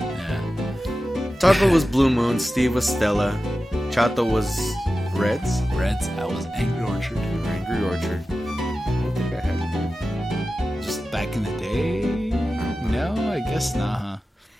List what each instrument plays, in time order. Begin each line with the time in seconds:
Already playing: upright bass A1
0.00 steel-string acoustic guitar D3 A3 C4 F#4 A4, violin F#5
0.10 violin E5
0.19 violin D5
0.28 upright bass A1, steel-string acoustic guitar E3 G3 C4 E4 A4, violin C5
0.45 violin E4
0.57 steel-string acoustic guitar E3 G3 C4 E4 A4, violin G4
0.75 violin B4
0.85 upright bass D2, steel-string acoustic guitar D3 A3 C4 F#4 A4, violin C5
1.03 violin B4
1.15 steel-string acoustic guitar D3 A3 C4 F#4 A4, violin D5
1.32 violin E5
1.43 upright bass G1, steel-string acoustic guitar D3 F3 B3 D4 G4
1.72 steel-string acoustic guitar D3 F3 B3 D4 G4
2.00 upright bass D2, steel-string acoustic guitar D3 F3 B3 D4 G4
2.18 violin E5
2.29 steel-string acoustic guitar D3 F3 B3 D4 G4, violin D5
2.48 violin C5
2.57 upright bass D2, steel-string acoustic guitar D3 A3 C4 F#4 A4, violin B4
2.76 violin D5
2.87 steel-string acoustic guitar D3 A3 C4 F#4 A4, violin F#5
2.96 violin A5
3.06 violin G5
3.14 upright bass A1, steel-string acoustic guitar D3 A3 C4 F#4 A4, violin F#5
3.33 violin A4
3.43 steel-string acoustic guitar D3 A3 C4 F#4 A4, violin B4
3.61 violin C#5
3.72 upright bass D2, steel-string acoustic guitar D3 A3 C4 F#4 A4, violin D5
3.90 violin E5
4.00 steel-string acoustic guitar D3 A3 C4 F#4 A4, violin F#5
4.18 violin G5
4.29 upright bass A1, steel-string acoustic guitar D3 A3 C4 F#4 A4, violin F#5
4.47 violin A5
4.57 steel-string acoustic guitar D3 A3 C4 F#4 A4, violin B5
4.75 violin G#5
4.86 upright bass F#2, steel-string acoustic guitar C3 E3 F#3 A3 C4 E4 F#4 A4, violin A5
4.97 violin G5
5.06 violin A5
5.14 steel-string acoustic guitar C3 E3 F#3 A3 C4 E4 F#4 A4, violin B5
5.31 violin G5
5.42 upright bass B1, steel-string acoustic guitar B2 F#3 A3 D#4 F#4 B4, violin F#5
5.59 violin G5
5.70 steel-string acoustic guitar B2 F#3 A3 D#4 F#4 B4, violin A5
5.88 violin F#5
6.00 upright bass E2, steel-string acoustic guitar E3 G3 B3 D4 E4 G4 B4, violin G5
6.16 violin B4
6.28 steel-string acoustic guitar E3 G3 B3 D4 E4 G4 B4, violin D5
6.46 violin F#5
6.57 upright bass B1, steel-string acoustic guitar E3 G3 B3 D4 E4 G4 B4, violin G5
6.75 violin F#5
6.86 steel-string acoustic guitar E3 G3 B3 D4 E4 G4 B4, violin E5
7.05 violin D5
7.15 upright bass A1, steel-string acoustic guitar E3 G3 C#4 E4 A4, violin C#5
7.33 violin D5
7.43 steel-string acoustic guitar E3 G3 C#4 E4 A4, violin E5
7.63 violin F#5
7.72 upright bass E2, steel-string acoustic guitar E3 G3 C#4 E4 A4, violin G5
7.91 violin E5
8.02 steel-string acoustic guitar E3 G3 C#4 E4 A4
8.29 upright bass D2, steel-string acoustic guitar D3 A3 C4 F#4 A4
8.47 violin D6
8.58 steel-string acoustic guitar D3 A3 C4 F#4 A4, violin B5
8.76 violin G#5
8.86 upright bass B1, steel-string acoustic guitar B2 F#3 A3 D#4 F#4 B4, violin A5
9.04 violin C5
9.16 steel-string acoustic guitar B2 F#3 A3 D#4 F#4 B4, violin D#5
9.34 violin F#5
9.44 upright bass E2, steel-string acoustic guitar E3 G3 B3 D4 E4 G4 B4, violin G5
9.61 violin A5
9.72 steel-string acoustic guitar E3 G3 B3 D4 E4 G4 B4, violin F#5
9.92 violin D#5
10.01 upright bass A1, steel-string acoustic guitar E3 G3 C#4 E4 A4, violin E5
10.19 violin F#5
10.30 steel-string acoustic guitar E3 G3 C#4 E4 A4, violin G5
10.48 violin G#5
10.58 upright bass D2, steel-string acoustic guitar D3 A3 C4 F#4 A4, violin F#5
10.76 violin E5
10.87 steel-string acoustic guitar D3 A3 C4 F#4 A4, violin D5
11.05 violin C#5
11.15 upright bass A1, steel-string acoustic guitar D3 A3 C4 F#4 A4, violin C5
11.33 violin E4
11.45 steel-string acoustic guitar D3 A3 C4 F#4 A4, violin A4
11.61 violin C5
11.72 upright bass G1, steel-string acoustic guitar D3 F3 B3 D4 G4, violin B4
12.03 steel-string acoustic guitar D3 F3 B3 D4 G4
12.31 upright bass D2, steel-string acoustic guitar D3 F3 B3 D4 G4, violin F5
12.48 violin G5
12.60 steel-string acoustic guitar D3 F3 B3 D4 G4
12.87 upright bass D2, steel-string acoustic guitar D3 A3 C4 F#4 A4
13.17 steel-string acoustic guitar D3 A3 C4 F#4 A4, violin F5
13.33 violin F#5
13.45 upright bass C2, steel-string acoustic guitar D3 A3 C4 F#4 A4
13.74 upright bass B1, steel-string acoustic guitar D3 A3 C4 F#4 A4